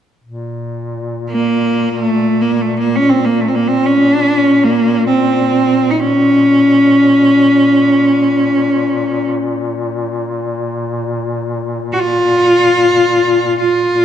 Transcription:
0.24 duduk A#2
1.31 cello A#3
1.89 cello A#3
2.02 cello A3
2.41 cello A#3
2.61 cello A3
2.79 cello A#3
2.96 cello C#4
3.09 cello C4
3.25 cello A#3
3.41 cello A3
3.48 cello C4
3.55 cello A#3
3.68 cello C4
3.86 cello C#4
4.63 cello A#3
5.07 cello C4
5.90 cello D#4
6.01 cello C#4
11.92 cello F#4
12.00 cello F4
13.60 cello F4
13.87 duduk A#2

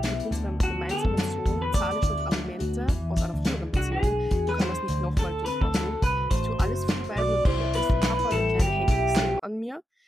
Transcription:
Already playing: picked electric bass B1, steel-string acoustic guitar G3 E4
0.03 steel-string acoustic guitar B3, snare, closed hi-hat
0.20 closed hi-hat
0.31 picked electric bass D2, steel-string acoustic guitar D3, closed hi-hat
0.60 steel-string acoustic guitar D3, clean electric guitar F#4, kick, closed hi-hat
0.89 steel-string acoustic guitar B3, clean electric guitar A4, closed hi-hat
1.05 picked electric bass F#2, kick
1.16 steel-string acoustic guitar F#4, snare, closed hi-hat
1.46 picked electric bass E2, steel-string acoustic guitar B3, kick, closed hi-hat
1.62 clean electric guitar B4
1.74 steel-string acoustic guitar A3, clean electric guitar D5, kick, closed hi-hat
1.91 closed hi-hat
2.02 picked electric bass D2, steel-string acoustic guitar E4, kick, closed hi-hat
2.18 steel-string acoustic guitar F#4
2.31 steel-string acoustic guitar B3, snare, closed hi-hat
2.59 picked electric bass D2, steel-string acoustic guitar F#4, closed hi-hat
2.88 picked electric bass E2, steel-string acoustic guitar E3, kick, closed hi-hat
3.17 steel-string acoustic guitar D4, kick, closed hi-hat
3.34 picked electric bass D2
3.45 steel-string acoustic guitar G#4, snare, closed hi-hat
3.73 picked electric bass C2, steel-string acoustic guitar D4, clean electric guitar F#4, kick, closed hi-hat
3.92 clean electric guitar G#4
4.03 picked electric bass B1, kick, closed hi-hat
4.31 picked electric bass E2, steel-string acoustic guitar F#4, kick, closed hi-hat
4.47 steel-string acoustic guitar G#4, clean electric guitar B4
4.59 steel-string acoustic guitar D4, clean electric guitar C5, snare, closed hi-hat
4.88 picked electric bass D2, steel-string acoustic guitar D3, closed hi-hat
5.17 steel-string acoustic guitar D3, clean electric guitar A4, kick, closed hi-hat
5.45 steel-string acoustic guitar C4, clean electric guitar B4, closed hi-hat
5.61 picked electric bass D2, clean electric guitar A4, kick
5.74 steel-string acoustic guitar F#4, snare, closed hi-hat
6.02 picked electric bass C2, steel-string acoustic guitar C4, clean electric guitar B4, kick, closed hi-hat
6.30 picked electric bass A1, steel-string acoustic guitar A3, clean electric guitar C5, kick, closed hi-hat
6.59 picked electric bass F#1, steel-string acoustic guitar F#4, kick, closed hi-hat
6.88 steel-string acoustic guitar C4, snare, closed hi-hat
7.04 closed hi-hat
7.16 picked electric bass B1, steel-string acoustic guitar F#4, clean electric guitar D5, open hi-hat
7.45 picked electric bass C2, steel-string acoustic guitar E4, clean electric guitar C5, kick, crash
7.74 steel-string acoustic guitar B3, clean electric guitar B4, closed hi-hat
7.90 picked electric bass B1, kick
8.02 steel-string acoustic guitar D4, snare, clap, closed hi-hat
8.19 steel-string acoustic guitar E4
8.31 picked electric bass A1, steel-string acoustic guitar G3, clean electric guitar A4, closed hi-hat
8.59 picked electric bass G1, steel-string acoustic guitar B3, clean electric guitar G4, kick, closed hi-hat
8.88 picked electric bass B1, steel-string acoustic guitar E4, clean electric guitar G4, kick, closed hi-hat
9.16 steel-string acoustic guitar B3, snare, clap, closed hi-hat

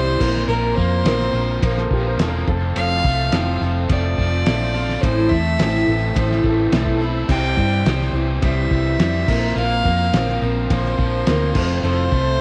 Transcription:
Already playing: fingered electric bass C2, steel-string acoustic guitar C3 G3 C4 E4 G4, overdriven electric guitar E3 G3 C4, tonewheel organ E4 G4 C5, fiddle C5
0.19 fingered electric bass A#1, overdriven electric guitar A#2, steel-string acoustic guitar C4 F4 A#4, tonewheel organ F4 A#4 C5, kick, crash
0.36 snare
0.47 fingered electric bass A#1, overdriven electric guitar A#2, steel-string acoustic guitar A#3 C4 F4 A#4, fiddle A#4
0.75 fingered electric bass F2, overdriven electric guitar A#3, steel-string acoustic guitar F4 A#4, fiddle C5, kick
0.80 steel-string acoustic guitar C4
1.04 fingered electric bass A#1, steel-string acoustic guitar A#3 C4 F4 A#4, overdriven electric guitar C4, snare, ride bell
1.21 snare
1.33 fingered electric bass A#1, overdriven electric guitar F3, steel-string acoustic guitar C4 F4 A#4
1.63 fingered electric bass A#1, steel-string acoustic guitar A#3 C4 F4 A#4, overdriven electric guitar A#3, upright piano C5, kick, ride bell
1.77 upright piano A4, snare
1.91 fingered electric bass A#1, overdriven electric guitar F3, upright piano G4, kick
2.03 upright piano B4
2.07 upright piano C5
2.17 fingered electric bass E1, steel-string acoustic guitar A#3 C4 F4 A#4, upright piano A4, snare, ride bell
2.21 overdriven electric guitar A#3
2.47 fingered electric bass F1, overdriven electric guitar F2, steel-string acoustic guitar C4 F4 A4, tonewheel organ F4 A4 C5, upright piano A4, kick
2.76 fingered electric bass F1, overdriven electric guitar F2, steel-string acoustic guitar F3 C4 F4 A4, fiddle F5, ride bell
3.05 fingered electric bass C2, overdriven electric guitar A3, steel-string acoustic guitar C4 F4 A4, kick
3.32 fingered electric bass F1, steel-string acoustic guitar F3 C4 F4 A4, overdriven electric guitar C4, snare, ride bell
3.61 fingered electric bass F1, overdriven electric guitar F3, steel-string acoustic guitar C4 F4 A4
3.89 fingered electric bass F1, steel-string acoustic guitar F3 C4 F4 A4, overdriven electric guitar A3, fiddle D5, kick, ride bell
4.18 fingered electric bass F1, overdriven electric guitar F3, kick
4.46 fingered electric bass A#1, steel-string acoustic guitar F3 C4 F4 A4, overdriven electric guitar A3, snare, ride bell
4.74 steel-string acoustic guitar C4 F4 A4, overdriven electric guitar F4
4.89 snare
5.01 fingered electric bass A1, steel-string acoustic guitar A2 E3 A3 C4 E4, overdriven electric guitar A2, tonewheel organ E4 A4 C5, fiddle C5, kick, ride bell
5.05 steel-string acoustic guitar A4
5.29 fingered electric bass E2, overdriven electric guitar A3, steel-string acoustic guitar E4 A4, fiddle E5, kick
5.33 steel-string acoustic guitar A3 C4
5.58 fingered electric bass A1, steel-string acoustic guitar A2 E3 A3 C4 E4 A4, overdriven electric guitar C4, snare, ride bell
5.75 snare
5.87 fingered electric bass A1, overdriven electric guitar E3, steel-string acoustic guitar A3 C4 E4 A4
6.14 fingered electric bass A1, steel-string acoustic guitar A3 C4 E4 A4, overdriven electric guitar A3, kick, ride bell
6.19 upright piano C5
6.31 snare
6.44 fingered electric bass A1, overdriven electric guitar E3, upright piano A4, kick
6.72 fingered electric bass B1, steel-string acoustic guitar A2 E3 A3 C4 E4 A4, overdriven electric guitar A3, snare, ride bell
6.86 kick
7.00 steel-string acoustic guitar A3 C4 E4 A4, overdriven electric guitar E4
7.27 fingered electric bass C2, overdriven electric guitar C3, steel-string acoustic guitar C3 G3 C4 E4 C5, tonewheel organ E4 G4 C5, fiddle G5, kick, crash
7.57 fingered electric bass G2, overdriven electric guitar G3, steel-string acoustic guitar C4 E4 C5, kick
7.85 fingered electric bass C2, steel-string acoustic guitar C3 G3 C4 E4 C5, overdriven electric guitar C4, snare, ride bell
8.01 snare
8.13 fingered electric bass C2, overdriven electric guitar E3, steel-string acoustic guitar C4 E4 C5
8.42 fingered electric bass C2, steel-string acoustic guitar G3 C4 E4 C5, overdriven electric guitar G3, fiddle E5, kick, ride bell
8.71 fingered electric bass C2, overdriven electric guitar E3, kick
8.99 fingered electric bass F2, steel-string acoustic guitar C3 G3 C4 E4 C5, overdriven electric guitar G3, snare, ride bell
9.25 fingered electric bass A#1, overdriven electric guitar A#2, tonewheel organ F4 A#4 C5, steel-string acoustic guitar A#4, kick, crash
9.29 steel-string acoustic guitar C4 F4
9.55 fingered electric bass A#1, overdriven electric guitar A#2, steel-string acoustic guitar A#3 C4 F4 A#4, fiddle F5
9.85 fingered electric bass F2, overdriven electric guitar A#3, steel-string acoustic guitar C4 F4 A#4, kick
10.13 fingered electric bass A#1, steel-string acoustic guitar A#3 C4 F4 A#4, overdriven electric guitar C4, snare, ride bell
10.28 snare
10.42 fingered electric bass A#1, overdriven electric guitar F3, steel-string acoustic guitar C4 F4 A#4
10.70 fingered electric bass A#1, overdriven electric guitar A#3, steel-string acoustic guitar A#3 C4 F4 A#4, fiddle C5, kick, ride bell
10.85 snare
10.98 fingered electric bass A#1, overdriven electric guitar F3, kick
11.27 fingered electric bass D2, steel-string acoustic guitar A#3 C4 F4 A#4, overdriven electric guitar A#3, snare, ride bell
11.54 fingered electric bass F1, overdriven electric guitar F2, steel-string acoustic guitar C4 F4 A4, tonewheel organ F4 C5 A5, kick, crash
11.82 fingered electric bass F1, overdriven electric guitar F2, steel-string acoustic guitar F3 C4 F4 A4, fiddle C5
12.11 fingered electric bass C2, overdriven electric guitar A3, steel-string acoustic guitar C4 F4 A4, kick

